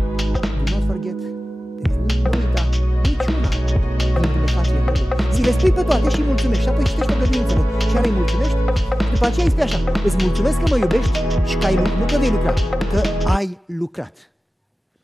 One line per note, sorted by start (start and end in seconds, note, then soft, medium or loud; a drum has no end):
0.00 0.90 G#1 medium
0.00 0.91 G#3 medium
0.00 1.88 G#3 medium
0.00 0.91 D#4 medium
0.00 1.86 D#4 medium
0.00 1.88 F#4 medium
0.00 0.90 G#4 medium
0.00 0.90 B4 medium
0.00 0.91 B4 medium
0.00 1.88 B4 medium
0.19 open hi-hat medium
0.19 shaker medium
0.34 kick medium
0.34 low woodblock soft
0.34 shaker soft
0.43 snare loud
0.43 shaker soft
0.67 open hi-hat medium
0.67 shaker medium
1.82 5.65 B1 medium
1.82 3.49 B2 medium
1.82 3.50 A3 medium
1.82 7.22 B3 medium
1.82 3.51 D#4 medium
1.82 kick loud
1.88 3.52 G#4 medium
1.88 3.53 C#5 medium
2.10 10.50 C#5 medium
2.10 open hi-hat medium
2.10 shaker medium
2.26 6.34 D#5 medium
2.26 low woodblock soft
2.33 snare loud
2.38 7.22 F#4 medium
2.57 open hi-hat medium
2.57 shaker medium
2.73 shaker soft
3.05 kick loud
3.05 open hi-hat medium
3.05 shaker medium
3.20 low woodblock medium
3.28 snare loud
3.44 kick loud
3.44 shaker soft
3.51 3.69 B2 medium
3.51 3.70 A3 medium
3.51 3.70 D#4 medium
3.51 3.71 G#4 medium
3.51 3.71 C#5 medium
3.51 open hi-hat medium
3.51 shaker medium
3.68 shaker soft
3.73 5.39 B2 medium
3.73 5.40 A3 medium
3.73 5.41 D#4 medium
3.73 kick loud
3.79 5.42 G#4 medium
3.79 5.43 C#5 medium
4.00 open hi-hat medium
4.00 shaker medium
4.16 low woodblock soft
4.24 snare loud
4.48 open hi-hat medium
4.48 shaker medium
4.64 shaker soft
4.88 low woodblock medium
4.95 kick loud
4.95 open hi-hat medium
4.95 shaker medium
5.11 low woodblock medium
5.19 snare loud
5.35 kick medium
5.35 shaker soft
5.41 5.60 B2 medium
5.41 5.60 A3 medium
5.41 5.61 D#4 medium
5.41 5.61 G#4 medium
5.41 5.62 C#5 medium
5.41 snare medium
5.41 open hi-hat medium
5.41 shaker medium
5.59 7.29 A3 medium
5.59 shaker soft
5.65 9.46 A1 medium
5.65 9.48 A3 medium
5.65 7.31 G#4 medium
5.65 7.32 B4 medium
5.65 kick loud
5.71 10.35 C#4 medium
5.71 7.33 C#5 medium
5.91 open hi-hat medium
5.91 shaker medium
6.07 low woodblock soft
6.14 snare loud
6.38 open hi-hat medium
6.38 shaker medium
6.52 10.24 B4 medium
6.52 shaker soft
6.86 kick loud
6.86 open hi-hat medium
6.86 shaker medium
7.01 low woodblock medium
7.09 snare loud
7.25 kick loud
7.25 shaker soft
7.32 7.50 A3 medium
7.32 7.51 G#4 medium
7.32 7.52 B4 medium
7.32 7.52 C#5 medium
7.32 open hi-hat medium
7.32 shaker medium
7.49 shaker soft
7.54 9.20 A3 medium
7.54 9.21 G#4 medium
7.54 kick loud
7.59 9.23 B4 medium
7.59 9.24 C#5 medium
7.81 open hi-hat medium
7.81 shaker medium
7.97 low woodblock soft
8.05 snare loud
8.28 open hi-hat medium
8.28 shaker medium
8.44 shaker soft
8.68 low woodblock medium
8.76 kick loud
8.76 open hi-hat medium
8.76 shaker medium
8.92 low woodblock medium
9.00 snare loud
9.15 kick medium
9.15 shaker soft
9.24 snare medium
9.24 open hi-hat medium
9.24 shaker medium
9.39 shaker soft
9.44 13.27 E1 medium
9.44 11.11 E3 medium
9.44 13.29 E3 medium
9.44 11.12 D#4 medium
9.44 13.37 G#4 medium
9.44 kick loud
9.49 11.13 F#4 medium
9.49 11.15 G#4 medium
9.71 13.37 B3 medium
9.71 13.37 F#4 medium
9.71 open hi-hat medium
9.71 shaker medium
9.87 low woodblock soft
9.95 13.37 G#4 medium
9.95 snare loud
10.20 open hi-hat medium
10.20 shaker medium
10.35 shaker soft
10.66 kick loud
10.66 open hi-hat medium
10.66 shaker medium
10.82 low woodblock medium
10.91 snare loud
11.06 kick loud
11.06 shaker soft
11.13 11.31 E3 medium
11.13 11.32 D#4 medium
11.13 11.33 F#4 medium
11.13 11.40 D#5 medium
11.13 open hi-hat medium
11.13 shaker medium
11.17 11.33 G#4 medium
11.30 shaker soft
11.35 13.01 E3 medium
11.35 13.03 D#4 medium
11.35 kick loud
11.40 13.04 F#4 medium
11.40 13.05 G#4 medium
11.62 11.72 D#5 medium
11.62 open hi-hat medium
11.62 shaker medium
11.78 11.83 D#5 medium
11.78 low woodblock soft
11.86 snare loud
12.09 open hi-hat medium
12.09 shaker medium
12.25 shaker soft
12.49 low woodblock medium
12.57 kick loud
12.57 open hi-hat medium
12.57 shaker medium
12.73 low woodblock medium
12.81 snare loud
12.96 kick medium
12.96 shaker soft
13.02 13.21 E3 medium
13.02 13.22 D#4 medium
13.02 13.23 F#4 medium
13.02 13.23 G#4 medium
13.02 13.35 D#5 medium
13.02 snare medium
13.02 open hi-hat medium
13.02 shaker medium
13.21 13.37 G#3 medium
13.21 shaker soft
13.27 13.37 G#1 medium
13.27 13.37 G#3 medium
13.27 13.37 D#4 medium
13.27 13.37 F#4 medium
13.27 kick loud
13.32 13.37 B4 medium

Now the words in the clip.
Do not forget, nu, nu uita niciuna din binefacerile lui. Zi, le spui pe toate și mulțumești. Și apoi citești făgăduințele și are îi mulțumești și după aceea îi spui așa, îți mulțumesc că mă iubești și că ai, nu că vei lucra, că ai lucrat.